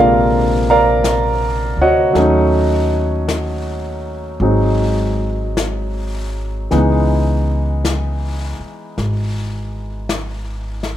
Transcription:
Already playing: upright bass A#1, grand piano C3 D3 G#3 A#3
0.00 grand piano F4 A#4 D5 F5
0.70 grand piano A#4 D5 F5 A#5
1.04 brush sweep, snare, hi-hat pedal
1.77 upright bass D2
1.82 grand piano F#4 C#5 D#5 F#5
2.13 upright bass D#2, grand piano F#3 A3 C#4, brush sweep, snare
2.18 grand piano D#4
3.28 brush sweep, snare, hi-hat pedal
4.40 upright bass G#1, grand piano F#3 G#3 C4 D#4, brush sweep
5.57 brush sweep, snare, hi-hat pedal
6.71 upright bass C#2, grand piano E3 G#3 B3 D#4, brush sweep, snare
7.85 brush sweep, snare, hi-hat pedal
8.59 muted upright bass stroke
8.98 upright bass G#1, brush sweep, snare
10.09 brush sweep, snare, hi-hat pedal
10.83 snare

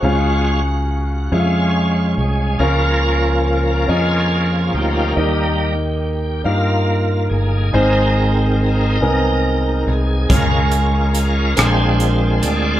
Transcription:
Already playing: tonewheel organ F#4
0.02 fingered electric bass C#2, grand piano C#3 C#4 F4 G#4 C#5 F5, tonewheel organ G#3 C#4 F4
1.32 fingered electric bass F2, tonewheel organ G#3 C#4 F4, grand piano C#4 F4 G#4 C#5 E5
1.40 grand piano F5
2.18 fingered electric bass C2, tonewheel organ G#4
2.58 fingered electric bass C#2, grand piano C#3 C#4 F4 A#4 C#5 F5, tonewheel organ F3 A#3 C#4 F4 A#4
3.87 fingered electric bass F2, grand piano C#4 F4 A#4 C#5 D#5, tonewheel organ C#4 F4 G#4
4.74 fingered electric bass D2, tonewheel organ A#3 D#4 G4
5.16 fingered electric bass D#2, grand piano D#3 A#3 D#4 G4 A#4 D#5, tonewheel organ G3 A#3 D#4
6.44 fingered electric bass G2, grand piano A#3 D#4 G4 A#4 F5, tonewheel organ A#3 F4
7.30 fingered electric bass G1, tonewheel organ G#4
7.73 fingered electric bass G#1, grand piano G#2 G#3 C4 D#4 G#4 C5, tonewheel organ G#3 C4 D#4 A#4
9.01 fingered electric bass C2, grand piano G#3 B3 D#4 G#4 A#4
9.08 grand piano C4
9.87 fingered electric bass C2, tonewheel organ G#4
10.29 fingered electric bass C#2, grand piano C#3 G#3 C#4 F4 G#4 C#5, tonewheel organ G#3 C#4 F4 A#4, kick, closed hi-hat
10.72 closed hi-hat
11.15 closed hi-hat
11.56 fingered electric bass A#1, grand piano A#2 A#3 D4 F4 G#4 A#4, tonewheel organ G#3 C4 D4 F4 G#4 C5, cross-stick, closed hi-hat
12.00 closed hi-hat
12.42 fingered electric bass D2, tonewheel organ D5, closed hi-hat

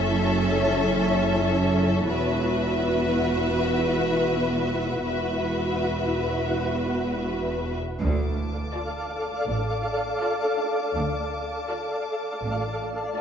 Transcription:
Already playing: double bass section F#1, cello section F#2, viola section C#4, synth texture E4 C#5 A5, violin section A4 E5
2.08 double bass section E1, cello section E2, synth texture E4 B4 F#5, viola section F#4, violin section B4 E5
5.04 double bass section E1, cello section E2, synth texture E4 B4 F#5, viola section F#4, violin section B4 E5
8.00 double bass section D2, cello section D2, synth texture A4 D5 F5, violin section A5 D6
8.74 viola section F4, violin section D5 A5
9.48 double bass section A1, cello section A2
10.22 viola section F4, violin section D5 A5
10.96 double bass section D2, cello section D2, synth texture A4 D5 F5
11.70 viola section F4, violin section D5 A5
12.45 double bass section A1, cello section A2

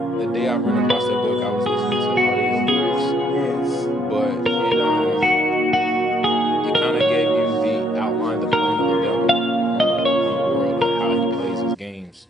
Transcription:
Already playing: analog polysynth A#3 C#4 F4
0.65 analog polysynth G#3 B3 F#4
0.90 clean electric guitar B4
1.66 clean electric guitar G#4
1.92 clean electric guitar G#4
2.17 clean electric guitar F#4
2.68 analog polysynth B3 C#4 F4, clean electric guitar G#4
4.46 clean electric guitar A#4
4.72 analog polysynth A#3 D#4 F#4, clean electric guitar A#4
5.23 clean electric guitar F#4
5.73 clean electric guitar F#4
6.24 clean electric guitar G#4
6.75 clean electric guitar A#4
7.01 clean electric guitar C#5
8.53 clean electric guitar A#4
8.78 analog polysynth A#3 C#4 F4
9.29 clean electric guitar F5
9.80 clean electric guitar D#5
9.98 clean electric guitar D#5
10.05 clean electric guitar C#5
10.82 clean electric guitar A#4

